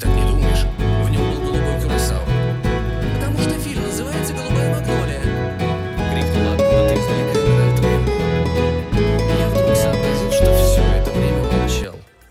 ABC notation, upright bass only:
X:1
M:4/4
L:1/8
Q:"Swing" 1/4=162
K:E
V:1 name="Upright bass" clef=bass
F,,,4 G,,,2 A,,,2 | B,,,4 B,,,2 A,,,2 | G,,,4 D,,4 | B,,,4 F,,4 |
E,,4 B,,,4 | B,,,4 E,,4 | A,,,4 E,,,4 | F,,,4 B,,,4 |]